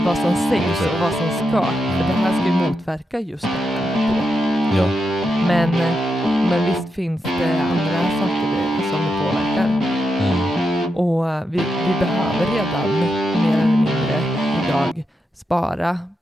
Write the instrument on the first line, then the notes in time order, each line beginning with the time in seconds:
distorted electric guitar
0.05 D3 A3 D4
0.59 G3 D4 G4
1.12 D3 A3 D4
1.38 D3 A3
1.62 C3 G3 C4
2.14 D3 A3 D4
2.39 F3 C4 F4
3.43 C3 G3 C4
3.94 D3 A3 D4
4.20 D3 A3 D4
4.71 G3 D4 G4
5.23 D3 A3 D4
5.47 D3 A3
5.72 C3 G3 C4
6.24 D3 A3 D4
6.48 F3 C4 F4
7.25 F3 C4 F4
7.76 G3 D4 G4
8.01 D3 A3 D4
8.26 D3 A3 D4
8.78 G3 D4 G4
9.30 D3 A3 D4
9.57 D3 A3
9.81 C3 G3 C4
10.32 D3 A3 D4
10.56 F3 C4 F4
11.58 C3 G3 C4
12.07 D3 A3 D4
12.32 D3 A3 D4
12.84 G3 D4 G4
13.34 D3 A3 D4
13.61 D3 A3
13.86 C3 G3 C4
14.36 D3 A3 D4
14.61 F3 C4 F4